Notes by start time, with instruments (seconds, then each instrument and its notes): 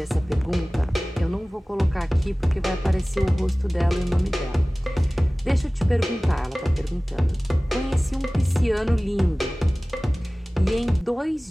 0.11 808-style bass A#1, kick, closed hi-hat
0.32 808-style bass A#1, kick, closed hi-hat
0.53 808-style bass A#1, snare, closed hi-hat
0.74 808-style bass A#1, kick, closed hi-hat
0.95 snare, closed hi-hat
1.16 808-style bass A#1, kick, closed hi-hat
1.80 808-style bass F1, kick, closed hi-hat
2.01 closed hi-hat
2.11 808-style bass F1, kick
2.22 closed hi-hat
2.43 808-style bass F1, kick, closed hi-hat
2.64 snare, closed hi-hat
2.85 808-style bass F1, kick, closed hi-hat
2.93 closed hi-hat
3.00 closed hi-hat
3.07 closed hi-hat
3.14 cross-stick, closed hi-hat
3.21 closed hi-hat
3.28 808-style bass C2, kick, closed hi-hat
3.38 closed hi-hat
3.49 closed hi-hat
3.70 closed hi-hat
3.80 808-style bass F1, kick
3.91 808-style bass F1, snare, closed hi-hat
3.96 closed hi-hat
4.01 closed hi-hat
4.07 closed hi-hat
4.12 808-style bass F1, kick, closed hi-hat
4.19 closed hi-hat
4.26 closed hi-hat
4.33 snare, closed hi-hat
4.54 808-style bass F1, kick, closed hi-hat
4.76 closed hi-hat
4.86 cross-stick
4.97 808-style bass F1, kick, closed hi-hat, open hi-hat
5.04 closed hi-hat
5.11 closed hi-hat
5.18 808-style bass F1, kick, closed hi-hat
5.39 closed hi-hat
5.49 808-style bass F1, kick
5.60 closed hi-hat
5.81 808-style bass F2, kick, closed hi-hat
6.02 snare, closed hi-hat
6.23 808-style bass F1, kick, closed hi-hat
6.31 closed hi-hat
6.38 closed hi-hat
6.45 closed hi-hat
6.52 cross-stick, closed hi-hat
6.59 closed hi-hat
6.66 808-style bass F1, kick, closed hi-hat
6.76 closed hi-hat
6.87 closed hi-hat
7.08 closed hi-hat
7.18 808-style bass F1, kick
7.29 808-style bass F1, closed hi-hat
7.34 closed hi-hat
7.40 closed hi-hat
7.45 closed hi-hat
7.50 808-style bass F1, kick, cross-stick, closed hi-hat
7.71 snare, closed hi-hat
7.92 808-style bass F1, kick, closed hi-hat
8.14 closed hi-hat
8.21 808-style bass D#1, cross-stick, closed hi-hat
8.28 closed hi-hat
8.35 808-style bass F2, kick, closed hi-hat
8.40 closed hi-hat
8.45 closed hi-hat
8.51 closed hi-hat
8.56 808-style bass D#1, kick, closed hi-hat
8.77 closed hi-hat
8.87 808-style bass D#1, kick
8.98 closed hi-hat
9.19 808-style bass D#1, kick, closed hi-hat
9.40 snare, closed hi-hat
9.61 808-style bass D#1, kick, closed hi-hat
9.68 closed hi-hat
9.76 closed hi-hat
9.83 closed hi-hat
9.90 cross-stick, closed hi-hat
9.97 closed hi-hat
10.04 808-style bass A#1, kick, closed hi-hat
10.14 closed hi-hat
10.25 closed hi-hat
10.46 closed hi-hat
10.57 808-style bass D#1, kick
10.67 808-style bass D#1, snare, closed hi-hat
10.72 closed hi-hat
10.78 closed hi-hat
10.83 closed hi-hat
10.88 808-style bass D#1, kick, closed hi-hat
10.95 closed hi-hat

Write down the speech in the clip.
essa pergunta. Eu não vou colocar aqui porque vai aparecer o rosto dela e o nome dela. Deixa eu te perguntar, ela está perguntando. Conheci um pisciano lindo, e em dois